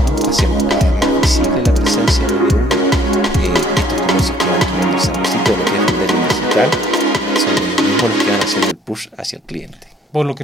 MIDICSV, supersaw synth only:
0, 0, Header, 1, 2, 480
1, 0, Start_track
1, 0, Tempo, 422535
1, 440, Time_signature, 4, 2, 24, 8
1, 9898, End_track
2, 0, Start_track
2, 0, Title_t, "Supersaw synth"
2, 0, Program_c, 0, 81
2, 0, Note_on_c, 0, 56, 81
2, 0, Note_on_c, 0, 61, 73
2, 0, Note_on_c, 0, 63, 73
2, 0, Note_on_c, 0, 65, 74
2, 0, Note_on_c, 0, 70, 89
2, 411, Note_off_c, 0, 61, 0
2, 412, Note_off_c, 0, 56, 0
2, 412, Note_off_c, 0, 63, 0
2, 412, Note_off_c, 0, 65, 0
2, 412, Note_off_c, 0, 70, 0
2, 439, Note_on_c, 0, 56, 78
2, 439, Note_on_c, 0, 61, 73
2, 439, Note_on_c, 0, 63, 71
2, 439, Note_on_c, 0, 65, 72
2, 439, Note_on_c, 0, 71, 90
2, 774, Note_off_c, 0, 56, 0
2, 774, Note_off_c, 0, 61, 0
2, 774, Note_off_c, 0, 63, 0
2, 774, Note_off_c, 0, 65, 0
2, 774, Note_off_c, 0, 71, 0
2, 803, Note_on_c, 0, 56, 98
2, 803, Note_on_c, 0, 61, 94
2, 803, Note_on_c, 0, 63, 86
2, 803, Note_on_c, 0, 65, 88
2, 803, Note_on_c, 0, 75, 105
2, 1047, Note_off_c, 0, 56, 0
2, 1047, Note_off_c, 0, 61, 0
2, 1047, Note_off_c, 0, 63, 0
2, 1047, Note_off_c, 0, 75, 0
2, 1048, Note_off_c, 0, 65, 0
2, 1158, Note_on_c, 0, 63, 81
2, 1158, Note_on_c, 0, 71, 94
2, 1159, Note_on_c, 0, 56, 90
2, 1159, Note_on_c, 0, 61, 85
2, 1159, Note_on_c, 0, 65, 81
2, 1493, Note_off_c, 0, 56, 0
2, 1493, Note_off_c, 0, 61, 0
2, 1493, Note_off_c, 0, 63, 0
2, 1493, Note_off_c, 0, 65, 0
2, 1493, Note_off_c, 0, 71, 0
2, 1522, Note_on_c, 0, 56, 99
2, 1522, Note_on_c, 0, 61, 92
2, 1522, Note_on_c, 0, 63, 91
2, 1522, Note_on_c, 0, 65, 89
2, 1522, Note_on_c, 0, 73, 108
2, 1767, Note_off_c, 0, 56, 0
2, 1767, Note_off_c, 0, 61, 0
2, 1767, Note_off_c, 0, 63, 0
2, 1767, Note_off_c, 0, 65, 0
2, 1767, Note_off_c, 0, 73, 0
2, 1878, Note_on_c, 0, 61, 75
2, 1878, Note_on_c, 0, 63, 77
2, 1878, Note_on_c, 0, 65, 73
2, 1878, Note_on_c, 0, 70, 92
2, 1879, Note_on_c, 0, 56, 78
2, 2331, Note_off_c, 0, 56, 0
2, 2331, Note_off_c, 0, 61, 0
2, 2331, Note_off_c, 0, 63, 0
2, 2331, Note_off_c, 0, 65, 0
2, 2331, Note_off_c, 0, 70, 0
2, 2358, Note_on_c, 0, 56, 82
2, 2358, Note_on_c, 0, 61, 72
2, 2358, Note_on_c, 0, 66, 74
2, 2358, Note_on_c, 0, 70, 90
2, 2359, Note_on_c, 0, 65, 73
2, 2693, Note_off_c, 0, 56, 0
2, 2693, Note_off_c, 0, 61, 0
2, 2693, Note_off_c, 0, 65, 0
2, 2693, Note_off_c, 0, 66, 0
2, 2693, Note_off_c, 0, 70, 0
2, 2723, Note_on_c, 0, 56, 100
2, 2723, Note_on_c, 0, 65, 91
2, 2723, Note_on_c, 0, 66, 93
2, 2723, Note_on_c, 0, 75, 104
2, 2724, Note_on_c, 0, 61, 90
2, 2968, Note_off_c, 0, 56, 0
2, 2968, Note_off_c, 0, 61, 0
2, 2968, Note_off_c, 0, 65, 0
2, 2968, Note_off_c, 0, 66, 0
2, 2968, Note_off_c, 0, 75, 0
2, 3079, Note_on_c, 0, 56, 90
2, 3079, Note_on_c, 0, 61, 83
2, 3079, Note_on_c, 0, 70, 101
2, 3080, Note_on_c, 0, 65, 84
2, 3080, Note_on_c, 0, 66, 79
2, 3414, Note_off_c, 0, 56, 0
2, 3414, Note_off_c, 0, 61, 0
2, 3414, Note_off_c, 0, 65, 0
2, 3414, Note_off_c, 0, 66, 0
2, 3414, Note_off_c, 0, 70, 0
2, 3444, Note_on_c, 0, 56, 97
2, 3444, Note_on_c, 0, 61, 92
2, 3444, Note_on_c, 0, 66, 93
2, 3444, Note_on_c, 0, 73, 110
2, 3445, Note_on_c, 0, 65, 89
2, 3688, Note_off_c, 0, 56, 0
2, 3688, Note_off_c, 0, 61, 0
2, 3688, Note_off_c, 0, 65, 0
2, 3688, Note_off_c, 0, 66, 0
2, 3688, Note_off_c, 0, 73, 0
2, 3800, Note_on_c, 0, 56, 82
2, 3800, Note_on_c, 0, 61, 73
2, 3800, Note_on_c, 0, 65, 76
2, 3800, Note_on_c, 0, 66, 71
2, 3800, Note_on_c, 0, 68, 90
2, 4252, Note_off_c, 0, 56, 0
2, 4252, Note_off_c, 0, 61, 0
2, 4252, Note_off_c, 0, 65, 0
2, 4252, Note_off_c, 0, 66, 0
2, 4252, Note_off_c, 0, 68, 0
2, 4280, Note_on_c, 0, 54, 81
2, 4280, Note_on_c, 0, 61, 73
2, 4281, Note_on_c, 0, 63, 73
2, 4281, Note_on_c, 0, 65, 74
2, 4281, Note_on_c, 0, 68, 86
2, 4614, Note_off_c, 0, 54, 0
2, 4614, Note_off_c, 0, 61, 0
2, 4614, Note_off_c, 0, 63, 0
2, 4614, Note_off_c, 0, 68, 0
2, 4615, Note_off_c, 0, 65, 0
2, 4645, Note_on_c, 0, 54, 98
2, 4645, Note_on_c, 0, 61, 90
2, 4645, Note_on_c, 0, 63, 88
2, 4645, Note_on_c, 0, 65, 93
2, 4645, Note_on_c, 0, 73, 106
2, 4888, Note_off_c, 0, 54, 0
2, 4888, Note_off_c, 0, 61, 0
2, 4888, Note_off_c, 0, 63, 0
2, 4888, Note_off_c, 0, 65, 0
2, 4888, Note_off_c, 0, 73, 0
2, 5000, Note_on_c, 0, 54, 86
2, 5000, Note_on_c, 0, 61, 81
2, 5000, Note_on_c, 0, 63, 79
2, 5000, Note_on_c, 0, 65, 82
2, 5000, Note_on_c, 0, 68, 100
2, 5334, Note_off_c, 0, 54, 0
2, 5334, Note_off_c, 0, 61, 0
2, 5334, Note_off_c, 0, 63, 0
2, 5334, Note_off_c, 0, 65, 0
2, 5334, Note_off_c, 0, 68, 0
2, 5364, Note_on_c, 0, 54, 103
2, 5364, Note_on_c, 0, 61, 91
2, 5364, Note_on_c, 0, 63, 92
2, 5364, Note_on_c, 0, 65, 89
2, 5364, Note_on_c, 0, 70, 109
2, 5579, Note_off_c, 0, 54, 0
2, 5579, Note_off_c, 0, 61, 0
2, 5579, Note_off_c, 0, 63, 0
2, 5579, Note_off_c, 0, 65, 0
2, 5579, Note_off_c, 0, 70, 0
2, 5604, Note_on_c, 0, 54, 77
2, 5604, Note_on_c, 0, 61, 70
2, 5604, Note_on_c, 0, 63, 71
2, 5604, Note_on_c, 0, 65, 71
2, 5604, Note_on_c, 0, 73, 87
2, 5814, Note_off_c, 0, 54, 0
2, 5814, Note_off_c, 0, 61, 0
2, 5814, Note_off_c, 0, 63, 0
2, 5814, Note_off_c, 0, 65, 0
2, 5814, Note_off_c, 0, 73, 0
2, 5843, Note_on_c, 0, 54, 82
2, 5843, Note_on_c, 0, 61, 72
2, 5843, Note_on_c, 0, 63, 70
2, 5843, Note_on_c, 0, 65, 75
2, 5843, Note_on_c, 0, 70, 89
2, 5942, Note_off_c, 0, 54, 0
2, 5942, Note_off_c, 0, 61, 0
2, 5942, Note_off_c, 0, 63, 0
2, 5942, Note_off_c, 0, 65, 0
2, 5942, Note_off_c, 0, 70, 0
2, 5960, Note_on_c, 0, 54, 81
2, 5960, Note_on_c, 0, 61, 71
2, 5960, Note_on_c, 0, 63, 72
2, 5960, Note_on_c, 0, 65, 72
2, 5960, Note_on_c, 0, 68, 90
2, 6172, Note_off_c, 0, 54, 0
2, 6172, Note_off_c, 0, 61, 0
2, 6172, Note_off_c, 0, 63, 0
2, 6172, Note_off_c, 0, 65, 0
2, 6172, Note_off_c, 0, 68, 0
2, 6199, Note_on_c, 0, 63, 73
2, 6200, Note_on_c, 0, 56, 83
2, 6200, Note_on_c, 0, 59, 74
2, 6200, Note_on_c, 0, 66, 74
2, 6200, Note_on_c, 0, 70, 89
2, 6534, Note_off_c, 0, 56, 0
2, 6534, Note_off_c, 0, 59, 0
2, 6534, Note_off_c, 0, 63, 0
2, 6534, Note_off_c, 0, 66, 0
2, 6534, Note_off_c, 0, 70, 0
2, 6563, Note_on_c, 0, 56, 99
2, 6563, Note_on_c, 0, 59, 87
2, 6563, Note_on_c, 0, 63, 94
2, 6563, Note_on_c, 0, 66, 87
2, 6563, Note_on_c, 0, 73, 108
2, 6807, Note_off_c, 0, 56, 0
2, 6807, Note_off_c, 0, 63, 0
2, 6807, Note_off_c, 0, 73, 0
2, 6808, Note_off_c, 0, 59, 0
2, 6808, Note_off_c, 0, 66, 0
2, 6919, Note_on_c, 0, 56, 91
2, 6919, Note_on_c, 0, 59, 82
2, 6919, Note_on_c, 0, 63, 81
2, 6919, Note_on_c, 0, 66, 82
2, 6919, Note_on_c, 0, 70, 102
2, 7254, Note_off_c, 0, 56, 0
2, 7254, Note_off_c, 0, 59, 0
2, 7254, Note_off_c, 0, 63, 0
2, 7254, Note_off_c, 0, 66, 0
2, 7254, Note_off_c, 0, 70, 0
2, 7283, Note_on_c, 0, 56, 94
2, 7283, Note_on_c, 0, 59, 93
2, 7283, Note_on_c, 0, 63, 91
2, 7283, Note_on_c, 0, 66, 91
2, 7283, Note_on_c, 0, 71, 104
2, 7527, Note_off_c, 0, 56, 0
2, 7527, Note_off_c, 0, 63, 0
2, 7527, Note_off_c, 0, 66, 0
2, 7527, Note_off_c, 0, 71, 0
2, 7528, Note_off_c, 0, 59, 0
2, 7639, Note_on_c, 0, 56, 83
2, 7639, Note_on_c, 0, 61, 75
2, 7640, Note_on_c, 0, 63, 75
2, 7640, Note_on_c, 0, 65, 74
2, 7640, Note_on_c, 0, 70, 88
2, 8092, Note_off_c, 0, 56, 0
2, 8092, Note_off_c, 0, 61, 0
2, 8092, Note_off_c, 0, 63, 0
2, 8092, Note_off_c, 0, 65, 0
2, 8092, Note_off_c, 0, 70, 0
2, 8119, Note_on_c, 0, 56, 81
2, 8119, Note_on_c, 0, 61, 75
2, 8119, Note_on_c, 0, 65, 76
2, 8119, Note_on_c, 0, 71, 90
2, 8120, Note_on_c, 0, 63, 72
2, 8454, Note_off_c, 0, 56, 0
2, 8454, Note_off_c, 0, 61, 0
2, 8454, Note_off_c, 0, 63, 0
2, 8454, Note_off_c, 0, 65, 0
2, 8454, Note_off_c, 0, 71, 0
2, 8483, Note_on_c, 0, 56, 101
2, 8483, Note_on_c, 0, 61, 92
2, 8483, Note_on_c, 0, 63, 91
2, 8483, Note_on_c, 0, 65, 90
2, 8483, Note_on_c, 0, 75, 107
2, 8727, Note_off_c, 0, 61, 0
2, 8727, Note_off_c, 0, 63, 0
2, 8727, Note_off_c, 0, 65, 0
2, 8728, Note_off_c, 0, 56, 0
2, 8728, Note_off_c, 0, 75, 0
2, 8839, Note_on_c, 0, 56, 90
2, 8839, Note_on_c, 0, 61, 79
2, 8839, Note_on_c, 0, 65, 83
2, 8839, Note_on_c, 0, 71, 101
2, 8840, Note_on_c, 0, 63, 86
2, 9174, Note_off_c, 0, 56, 0
2, 9174, Note_off_c, 0, 61, 0
2, 9174, Note_off_c, 0, 63, 0
2, 9174, Note_off_c, 0, 65, 0
2, 9174, Note_off_c, 0, 71, 0
2, 9204, Note_on_c, 0, 56, 99
2, 9204, Note_on_c, 0, 61, 90
2, 9204, Note_on_c, 0, 63, 92
2, 9204, Note_on_c, 0, 65, 94
2, 9204, Note_on_c, 0, 73, 111
2, 9448, Note_off_c, 0, 56, 0
2, 9448, Note_off_c, 0, 61, 0
2, 9448, Note_off_c, 0, 63, 0
2, 9448, Note_off_c, 0, 65, 0
2, 9448, Note_off_c, 0, 73, 0
2, 9559, Note_on_c, 0, 56, 83
2, 9559, Note_on_c, 0, 61, 76
2, 9559, Note_on_c, 0, 63, 75
2, 9559, Note_on_c, 0, 65, 75
2, 9559, Note_on_c, 0, 70, 90
2, 9898, Note_off_c, 0, 56, 0
2, 9898, Note_off_c, 0, 61, 0
2, 9898, Note_off_c, 0, 63, 0
2, 9898, Note_off_c, 0, 65, 0
2, 9898, Note_off_c, 0, 70, 0
2, 9898, End_track
0, 0, End_of_file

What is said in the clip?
hacemos cada vez más visible la presencia de, de una eh, y estos comercios que van tomando el saborcito de lo que es vender en digital, son ellos mismos los que van haciendo el push hacia el cliente por lo que